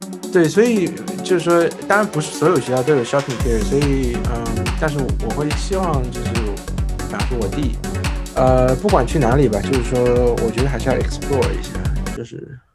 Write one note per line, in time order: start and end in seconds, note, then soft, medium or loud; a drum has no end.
0.00 2.98 F#3 medium
0.00 0.07 G3 loud
0.00 2.98 C#4 medium
0.00 closed hi-hat medium
0.00 riser medium
0.13 0.17 F#3 medium
0.13 closed hi-hat medium
0.23 0.34 A3 medium
0.23 0.34 C#4 medium
0.23 0.30 D4 medium
0.23 0.34 F#4 medium
0.23 open hi-hat loud
0.34 0.37 F#3 medium
0.34 closed hi-hat medium
0.44 closed hi-hat medium
0.55 0.59 G3 loud
0.55 closed hi-hat medium
0.65 0.70 F#3 medium
0.65 open hi-hat loud
0.76 0.83 A3 medium
0.76 0.83 C#4 medium
0.76 0.83 D4 medium
0.76 0.83 F#4 loud
0.76 closed hi-hat medium
0.87 0.89 F#3 medium
0.87 closed hi-hat medium
0.97 closed hi-hat medium
1.08 1.12 G3 loud
1.08 1.17 A3 medium
1.08 1.17 C#4 medium
1.08 1.17 F#4 medium
1.08 open hi-hat loud
1.18 1.23 F#3 medium
1.18 1.29 A3 medium
1.18 1.29 C#4 medium
1.18 1.29 F#4 medium
1.18 closed hi-hat medium
1.29 1.36 D4 medium
1.29 closed hi-hat medium
1.40 1.42 F#3 medium
1.40 closed hi-hat medium
1.50 open hi-hat loud
1.61 1.65 G3 loud
1.61 closed hi-hat medium
1.71 1.76 F#3 medium
1.71 closed hi-hat medium
1.82 1.88 D4 medium
1.82 closed hi-hat medium
1.92 1.95 F#3 medium
1.92 2.03 A3 medium
1.92 2.03 C#4 medium
1.92 2.03 F#4 medium
1.92 open hi-hat loud
2.03 closed hi-hat medium
2.13 2.18 G3 loud
2.13 closed hi-hat medium
2.24 2.28 F#3 medium
2.24 closed hi-hat medium
2.35 2.41 D4 medium
2.35 open hi-hat loud
2.45 2.48 F#3 medium
2.45 2.52 A3 medium
2.45 2.52 C#4 medium
2.45 2.52 F#4 loud
2.45 closed hi-hat medium
2.56 closed hi-hat medium
2.56 swell medium
2.66 2.71 G3 loud
2.66 closed hi-hat medium
2.77 open hi-hat loud
2.87 2.94 F#3 loud
2.87 2.98 A3 medium
2.87 2.98 C#4 medium
2.87 2.98 F#4 medium
2.87 closed hi-hat medium
2.98 3.01 F#3 loud
3.19 3.26 F#3 medium
3.19 snare medium
3.30 snare medium
3.40 12.17 F#3 medium
3.40 3.43 F#3 medium
3.40 12.17 C#4 medium
3.40 kick loud
3.40 closed hi-hat medium
3.40 crash loud
3.40 ride medium
3.40 impact medium
3.51 3.58 F#1 loud
3.51 snare medium
3.51 closed hi-hat medium
3.61 3.69 F#1 medium
3.61 3.66 G3 loud
3.61 3.72 A3 medium
3.61 3.72 C#4 medium
3.61 3.72 F#4 medium
3.61 cross-stick medium
3.61 closed hi-hat medium
3.61 open hi-hat loud
3.61 ride medium
3.72 3.76 F#3 medium
3.72 closed hi-hat medium
3.82 3.89 D4 medium
3.82 kick loud
3.82 snare loud
3.82 clap loud
3.82 closed hi-hat medium
3.82 ride medium
3.92 3.96 F#3 medium
3.92 closed hi-hat soft
3.92 closed hi-hat medium
4.03 4.11 A1 medium
4.03 closed hi-hat medium
4.03 open hi-hat medium
4.03 ride medium
4.14 4.29 F#1 loud
4.14 4.19 G3 loud
4.14 4.21 A3 medium
4.14 4.21 C#4 medium
4.14 4.21 F#4 loud
4.14 closed hi-hat medium
4.25 4.29 F#3 medium
4.25 kick loud
4.25 closed hi-hat medium
4.25 ride medium
4.35 4.43 F#1 medium
4.35 4.42 D4 medium
4.35 closed hi-hat medium
4.35 closed hi-hat soft
4.45 4.53 E1 medium
4.45 4.49 F#3 medium
4.45 4.55 A3 medium
4.45 4.55 C#4 medium
4.45 4.55 F#4 medium
4.45 snare medium
4.45 closed hi-hat medium
4.45 open hi-hat loud
4.45 ride medium
4.56 4.64 F#2 loud
4.56 4.67 A3 medium
4.56 4.67 C#4 medium
4.56 4.67 F#4 medium
4.56 closed hi-hat medium
4.66 4.71 G3 loud
4.66 kick loud
4.66 snare loud
4.66 clap loud
4.66 closed hi-hat medium
4.66 ride medium
4.78 4.82 F#3 medium
4.78 closed hi-hat medium
4.78 closed hi-hat soft
4.88 4.95 D4 medium
4.88 closed hi-hat medium
4.88 open hi-hat loud
4.88 ride medium
4.99 5.06 F#1 medium
4.99 5.01 F#3 medium
4.99 cross-stick medium
4.99 closed hi-hat medium
5.09 kick loud
5.09 closed hi-hat medium
5.09 ride medium
5.20 5.27 F#1 loud
5.20 5.24 G3 loud
5.20 snare medium
5.20 closed hi-hat medium
5.30 5.38 F#1 medium
5.30 5.35 F#3 medium
5.30 5.41 A3 medium
5.30 5.41 C#4 medium
5.30 5.41 F#4 medium
5.30 cross-stick medium
5.30 closed hi-hat medium
5.30 open hi-hat loud
5.30 ride medium
5.41 5.48 D4 medium
5.41 snare soft
5.41 closed hi-hat medium
5.51 5.54 F#3 medium
5.51 kick loud
5.51 snare loud
5.51 clap loud
5.51 closed hi-hat medium
5.51 ride medium
5.62 closed hi-hat medium
5.72 5.80 A1 loud
5.72 5.77 G3 loud
5.72 closed hi-hat medium
5.72 open hi-hat loud
5.72 ride medium
5.83 5.98 F#1 medium
5.83 5.88 F#3 medium
5.83 5.90 A3 medium
5.83 5.90 C#4 medium
5.83 5.90 F#4 loud
5.83 closed hi-hat medium
5.94 6.00 D4 medium
5.94 kick loud
5.94 closed hi-hat medium
5.94 ride medium
6.04 6.12 F#1 medium
6.04 6.07 F#3 medium
6.04 snare medium
6.04 closed hi-hat medium
6.15 6.22 E1 medium
6.15 6.24 A3 medium
6.15 6.24 C#4 medium
6.15 6.24 F#4 medium
6.15 closed hi-hat medium
6.15 open hi-hat loud
6.15 ride medium
6.25 6.33 F#2 loud
6.25 6.30 G3 loud
6.25 6.36 A3 medium
6.25 6.36 C#4 medium
6.25 6.36 F#4 medium
6.25 snare medium
6.25 closed hi-hat medium
6.36 6.40 F#3 medium
6.36 kick loud
6.36 snare loud
6.36 clap loud
6.36 closed hi-hat medium
6.36 ride medium
6.47 6.53 D4 medium
6.47 closed hi-hat medium
6.57 6.60 F#3 medium
6.57 snare medium
6.57 closed hi-hat medium
6.57 open hi-hat loud
6.57 ride medium
6.68 6.75 F#1 medium
6.68 cross-stick medium
6.68 closed hi-hat medium
6.78 6.83 G3 loud
6.78 kick loud
6.78 closed hi-hat medium
6.78 ride medium
6.89 6.96 F#1 loud
6.89 6.93 F#3 medium
6.89 snare soft
6.89 closed hi-hat medium
6.99 7.07 F#1 medium
6.99 7.10 A3 medium
6.99 7.10 C#4 medium
6.99 7.06 D4 medium
6.99 7.10 F#4 medium
6.99 cross-stick medium
6.99 closed hi-hat medium
6.99 open hi-hat loud
6.99 ride medium
7.10 7.13 F#3 medium
7.10 closed hi-hat medium
7.20 kick loud
7.20 snare loud
7.20 clap loud
7.20 closed hi-hat medium
7.20 closed hi-hat loud
7.20 ride medium
7.31 7.36 G3 loud
7.31 closed hi-hat soft
7.31 closed hi-hat medium
7.41 7.49 A1 loud
7.41 7.46 F#3 medium
7.41 closed hi-hat medium
7.41 open hi-hat loud
7.41 ride medium
7.52 7.67 F#1 medium
7.52 7.59 A3 medium
7.52 7.59 C#4 medium
7.52 7.59 D4 medium
7.52 7.59 F#4 loud
7.52 closed hi-hat medium
7.63 7.65 F#3 medium
7.63 kick loud
7.63 closed hi-hat loud
7.63 closed hi-hat medium
7.63 ride medium
7.73 7.81 F#1 medium
7.73 closed hi-hat soft
7.73 closed hi-hat medium
7.84 7.91 E1 medium
7.84 7.88 G3 loud
7.84 7.93 A3 medium
7.84 7.93 C#4 medium
7.84 7.93 F#4 medium
7.84 snare medium
7.84 closed hi-hat medium
7.84 open hi-hat loud
7.84 ride medium
7.94 8.02 F#2 loud
7.94 7.99 F#3 medium
7.94 8.05 A3 medium
7.94 8.05 C#4 medium
7.94 8.05 F#4 loud
7.94 closed hi-hat medium
8.05 8.12 D4 medium
8.05 kick loud
8.05 snare loud
8.05 clap loud
8.05 closed hi-hat medium
8.05 ride medium
8.16 8.18 F#3 medium
8.16 closed hi-hat medium
8.16 closed hi-hat soft
8.26 closed hi-hat medium
8.26 open hi-hat loud
8.26 ride medium
8.37 8.44 F#1 medium
8.37 8.41 G3 loud
8.37 cross-stick medium
8.37 closed hi-hat medium
8.47 8.52 F#3 medium
8.47 kick loud
8.47 closed hi-hat medium
8.47 ride medium
8.57 8.65 F#1 loud
8.57 8.64 D4 medium
8.57 snare medium
8.57 closed hi-hat medium
8.68 8.76 F#1 medium
8.68 8.71 F#3 medium
8.68 8.79 A3 medium
8.68 8.79 C#4 medium
8.68 8.79 F#4 medium
8.68 cross-stick loud
8.68 closed hi-hat medium
8.68 open hi-hat loud
8.68 ride medium
8.79 snare soft
8.79 closed hi-hat medium
8.89 8.94 G3 loud
8.89 kick loud
8.89 snare loud
8.89 clap loud
8.89 closed hi-hat medium
8.89 closed hi-hat loud
8.89 ride medium
9.00 9.05 F#3 medium
9.00 closed hi-hat soft
9.11 9.18 A1 medium
9.11 9.17 D4 medium
9.11 closed hi-hat medium
9.11 open hi-hat loud
9.11 ride medium
9.21 9.36 F#1 medium
9.21 9.24 F#3 medium
9.21 9.28 A3 medium
9.21 9.28 C#4 medium
9.21 9.28 F#4 loud
9.21 closed hi-hat medium
9.31 kick loud
9.31 closed hi-hat medium
9.31 ride medium
9.42 9.50 F#1 medium
9.42 9.47 G3 loud
9.42 snare medium
9.42 closed hi-hat medium
9.53 9.60 E1 medium
9.53 closed hi-hat medium
9.53 open hi-hat loud
9.53 ride medium
9.63 9.71 F#2 loud
9.63 9.70 F#3 loud
9.63 9.74 A3 medium
9.63 9.74 C#4 medium
9.63 9.74 F#4 loud
9.63 snare medium
9.63 closed hi-hat medium
9.74 9.77 F#3 loud
9.74 kick loud
9.74 snare loud
9.74 clap loud
9.74 closed hi-hat medium
9.74 ride medium
9.85 9.94 A3 medium
9.85 9.94 C#4 medium
9.85 9.94 F#4 loud
9.85 closed hi-hat medium
9.94 10.02 F#3 medium
9.94 10.02 A3 medium
9.94 10.02 C#4 medium
9.94 10.02 F#4 loud
9.94 snare medium
9.94 closed hi-hat medium
9.94 open hi-hat loud
9.94 ride medium
10.06 10.13 F#1 medium
10.06 10.12 A3 loud
10.06 10.12 C#4 medium
10.06 10.12 F#4 loud
10.06 cross-stick medium
10.06 closed hi-hat medium
10.16 10.19 F#3 medium
10.16 kick loud
10.16 closed hi-hat medium
10.16 ride medium
10.27 10.34 F#1 loud
10.27 snare soft
10.27 closed hi-hat medium
10.37 10.45 F#1 medium
10.37 10.42 G3 loud
10.37 10.48 A3 medium
10.37 10.48 C#4 medium
10.37 10.48 F#4 medium
10.37 cross-stick loud
10.37 closed hi-hat medium
10.37 open hi-hat loud
10.37 ride medium
10.48 10.52 F#3 medium
10.48 closed hi-hat medium
10.58 10.65 D4 medium
10.58 kick loud
10.58 snare loud
10.58 clap loud
10.58 closed hi-hat medium
10.58 ride medium
10.69 10.72 F#3 medium
10.69 closed hi-hat medium
10.69 closed hi-hat soft
10.80 10.87 A1 loud
10.80 closed hi-hat medium
10.80 open hi-hat loud
10.80 ride medium
10.90 11.05 F#1 medium
10.90 10.95 G3 loud
10.90 10.97 A3 medium
10.90 10.97 C#4 medium
10.90 10.97 F#4 loud
10.90 closed hi-hat soft
11.01 11.05 F#3 medium
11.01 kick loud
11.01 closed hi-hat medium
11.01 ride medium
11.11 11.19 F#1 medium
11.11 11.18 D4 medium
11.11 closed hi-hat soft
11.11 closed hi-hat medium
11.22 11.29 E1 medium
11.22 11.25 F#3 medium
11.22 11.31 A3 medium
11.22 11.31 C#4 medium
11.22 11.31 F#4 medium
11.22 snare medium
11.22 closed hi-hat medium
11.22 open hi-hat loud
11.22 ride medium
11.33 11.40 F#2 loud
11.33 11.43 A3 medium
11.33 11.43 C#4 medium
11.33 11.43 F#4 medium
11.33 closed hi-hat medium
11.43 11.48 G3 loud
11.43 kick loud
11.43 snare loud
11.43 clap loud
11.43 closed hi-hat medium
11.43 ride medium
11.53 11.58 F#3 medium
11.53 closed hi-hat soft
11.64 11.71 D4 medium
11.64 closed hi-hat medium
11.64 open hi-hat loud
11.64 ride medium
11.75 11.82 F#1 medium
11.75 11.78 F#3 medium
11.75 cross-stick medium
11.75 closed hi-hat medium
11.85 kick loud
11.85 closed hi-hat medium
11.85 ride medium
11.96 12.03 F#1 loud
11.96 12.00 G3 loud
11.96 snare medium
11.96 closed hi-hat medium
12.06 12.14 F#1 medium
12.06 12.11 F#3 medium
12.06 12.17 A3 medium
12.06 12.17 C#4 medium
12.06 12.17 F#4 medium
12.06 cross-stick loud
12.06 closed hi-hat medium
12.06 open hi-hat loud
12.06 ride medium